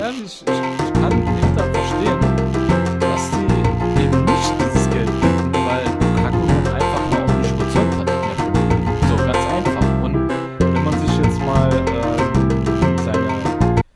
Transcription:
0.47 C3 F3 C4 C5, cowbell, high conga, low agogo, long guiro
0.63 high conga, low agogo, claves
0.79 D#3 D#4 F4, cowbell, high conga, low agogo, short guiro
0.94 A#1 D#3 F3 F4 G#4, cowbell, short guiro
1.11 cowbell, high conga, low conga, low agogo, long guiro, claves
1.26 F3 F4 G#4, high conga, low conga, low agogo
1.42 F1 C#3, cowbell, high conga, low timbale, low agogo, short guiro
1.58 C3 C4 C5, cowbell, short guiro
1.74 F3, cowbell, high conga, low agogo, long guiro, claves
1.90 D#3 D#4 F4, cowbell, high conga
2.05 C3 C4 C5, cowbell, high conga, low agogo, short guiro, claves
2.21 C2 D#3 F3 G4 E5, cowbell, short guiro
2.38 cowbell, low agogo, long guiro
2.53 E3 E4 G4, cowbell, high conga, low agogo
2.69 F2 C3 E3 C4 C5, cowbell, high conga, low agogo, short guiro, claves
2.85 cowbell, short guiro
3.00 C3 F3 C4 C5, cowbell, high conga, low agogo, long guiro
3.16 high conga, low agogo, claves
3.32 D#3 D#4 F4, cowbell, high conga, low agogo, short guiro
3.48 A#1 D#3 F3 F4 G#4, cowbell, high conga, short guiro
3.64 cowbell, high conga, low conga, low agogo, long guiro, claves
3.80 F3 F4 G#4, high conga, low agogo
3.95 F1 C#3, cowbell, high conga, low agogo, short guiro
4.12 C3 C4 C5, cowbell, short guiro
4.27 F3, cowbell, high conga, low agogo, long guiro, claves
4.43 D#3 D#4 F4, cowbell, high conga
4.59 C3 C4 C5, cowbell, high conga, low agogo, short guiro, claves
4.75 C2 D#3 F3 G4 E5, cowbell, short guiro
4.91 cowbell, low agogo, long guiro
5.06 E3 E4 G4, cowbell, high conga, low agogo
5.22 F2 C3 E3 C4 C5, cowbell, high conga, low agogo, short guiro, claves
5.38 cowbell, high conga, short guiro
5.53 C3 F3 C4 C5, cowbell, high conga, low agogo, long guiro
5.70 high conga, low agogo, claves
5.85 D#3 D#4 F4, cowbell, high conga, low agogo, short guiro
6.01 A#1 D#3 F3 F4 G#4, cowbell, short guiro
6.17 cowbell, high conga, low conga, low agogo, long guiro, claves
6.32 F3 F4 G#4, high conga, low conga, low agogo
6.48 F1 C#3, cowbell, high conga, low timbale, low agogo, short guiro
6.64 C3 C4 C5, cowbell, high conga, short guiro
6.80 F3, cowbell, high conga, low agogo, long guiro, claves
6.96 D#3 D#4 F4, cowbell, high conga
7.11 C3 C4 C5, cowbell, high conga, low agogo, short guiro, claves
7.27 C2 D#3 F3 G4 E5, cowbell, short guiro
7.43 cowbell, high conga, low agogo, long guiro
7.59 E3 E4 G4, cowbell, high conga, low agogo
7.75 F2 C3 E3 C4 C5, cowbell, high conga, low agogo, short guiro, claves
7.92 cowbell, high conga, short guiro
8.06 C3 F3 C4 C5, cowbell, high conga, low agogo, long guiro
8.23 high conga, low agogo, claves
8.38 D#3 D#4 F4, cowbell, high conga, low agogo, short guiro
8.54 A#1 D#3 F3 F4 G#4, cowbell, short guiro
8.70 cowbell, high conga, low conga, low agogo, long guiro, claves
8.86 F3 F4 G#4, high conga, low conga, low agogo
9.02 F1 C#3, cowbell, high conga, low timbale, low agogo, short guiro
9.18 C3 C4 C5, cowbell, short guiro
9.34 F3, cowbell, high conga, low agogo, long guiro, claves
9.49 D#3 D#4 F4, cowbell, high conga
9.65 C3 C4 C5, cowbell, high conga, low agogo, short guiro, claves
9.81 C2 D#3 F3 G4 E5, cowbell, short guiro
10.14 E3 E4 G4
10.29 C3 E3 C4 C5
10.60 F2 C3 C4 C5, cowbell, high conga, low agogo, long guiro
10.76 high conga, low agogo, claves
10.92 D#3 D#4 F4, cowbell, high conga, low agogo, short guiro
11.07 A#1 F3 F4 G#4, cowbell, short guiro
11.23 cowbell, high conga, low conga, low agogo, long guiro, claves
11.39 F3 F4 G#4, high conga, low agogo
11.55 F1, cowbell, high conga, low agogo, short guiro
11.71 C3 C4 C5, cowbell, high conga, short guiro
11.87 cowbell, high conga, low agogo, long guiro, claves
12.02 D#3 D#4 F4, cowbell, high conga
12.18 C3 C4 C5, cowbell, high conga, low agogo, short guiro, claves
12.34 C2 E3 E4 G4, cowbell, short guiro
12.50 cowbell, high conga, low agogo, long guiro
12.66 E3 E4 G4, cowbell, high conga, low agogo
12.82 F2 C3 C4 C5, cowbell, high conga, low agogo, short guiro, claves
12.98 cowbell, high conga, short guiro
13.13 C3 C4 C5, cowbell, high conga, low agogo, long guiro
13.29 high conga, low agogo, claves
13.45 D#3 D#4 F4, cowbell, high conga, low agogo, short guiro
13.60 A#1 F3 F4 G#4, cowbell, short guiro
13.77 cowbell, high conga, low conga, low agogo, long guiro, claves

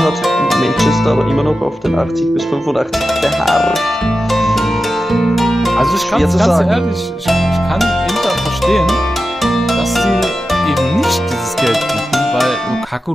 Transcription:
Already playing: F3 A#3 D5
0.22 F3 F4 A#4 C5 D5
0.50 A#3 D5
0.76 A1 E3 A3 A4
1.30 E4 A4 C5
1.85 E2 E3
2.39 E4 A4 C5
2.92 D2 D3 A3 E5
3.01 C4 E5
3.09 C4 E5
3.16 C4 E5
3.22 C4 E5
3.32 C4 E5
3.46 D4 F4 A4 F5
3.75 A3 D5
4.01 A1 A3
4.29 A3 C5
4.55 F3 D4 F4 A4 A#4
4.84 F3 A4
5.09 A#1 A#3
5.38 G3 A#4
5.63 F3 F4 A#4 C5 D5
6.18 F2 F3
6.71 F4 A#4 D5
7.25 F1 F3 C4 E5
7.79 C4 D#4 F4 A4 F5
8.08 A#3 D5
8.16 A#3 D5
8.23 A#3 D5
8.30 C3 A#3 D5
8.34 C2 A#3 D5
8.45 A#3 D5
8.62 A3 C5
8.87 A3 D#4 F4 A4 D5
9.16 C4 E5
9.41 A#1 A#3 D5
9.69 C4 E5
9.95 D4 F4 A#4 D5 F5
10.22 C4 E5
10.49 F2 F3 A#3 D5
10.77 A3 C5
11.03 F3 F4 A#4 D5
11.31 F3 A4
11.58 D3 A3 E5
11.66 C4 E5
11.73 C4 E5
11.81 C4 E5
11.89 C4 E5
11.97 C4 E5
12.12 D4 F4 A4 F5
12.40 A3 D5
12.67 A3

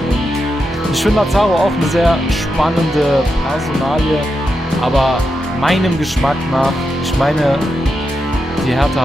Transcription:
Already playing: E2 B2 E3 B3 G#4
0.10 D2 D3 A3 D4 A4, kick, ride, maracas
0.24 snare
0.35 ride, maracas
0.60 E1 E2 B2 E3 B3 G#4, kick, ride, maracas
0.84 snare, ride, maracas
1.08 F1 F2 C3 F3 C4 C5, kick, ride, maracas
1.32 kick, ride, maracas
1.57 ride, maracas
1.81 G#1 G#2 D#3 E3 G#3 B3 G#4, snare, ride, maracas
2.05 F1 F2 C3 F3, kick, ride, maracas
2.29 G#1 G#2 D#3 G#3, kick, ride, maracas
2.53 E1 E2 B2 E3, ride, maracas
2.76 B1 B2 F#3 B3 B4, snare, ride, maracas
3.02 ride, maracas
3.25 E1 E2 B2 E3 G#4, kick, ride, maracas
3.49 ride, maracas
3.74 snare, ride, maracas
3.98 D2 D3 A3 D4 A4, kick, ride, maracas
4.12 snare
4.23 ride, maracas
4.46 E1 E2 B2 E3 B3 G#4, kick, ride, maracas
4.70 snare, ride, maracas
4.94 F1 F2 C3 F3 C4 C5, kick, ride, maracas
5.19 kick, ride, maracas
5.43 ride, maracas
5.67 G#1 G#2 D#3 E3 G#3 B3 G#4, snare, ride, maracas
5.92 E1 E2 B2, ride, maracas
6.16 E1 E2 B2 E3, kick, ride, maracas
6.40 ride, maracas
6.63 F1 F2 C3 F3 C4 C5, snare, ride, maracas
6.88 ride, maracas
7.12 E1 E2 B2 E3 B3 G#4, kick, ride, maracas
7.37 ride, maracas
7.61 snare, ride, maracas
7.86 D2 D3 A3 D4 A4, kick, ride, maracas
7.99 snare
8.08 ride, maracas
8.33 E1 E2 B2 E3 B3 G#4, kick, ride, maracas
8.57 snare, ride, maracas
8.82 F1 F2 C3 F3 C4 C5, kick, ride, maracas

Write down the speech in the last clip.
Und ich finde Lazaro auch eine sehr spannende Personalie, aber meinem Geschmack nach, ich meine, die Hertha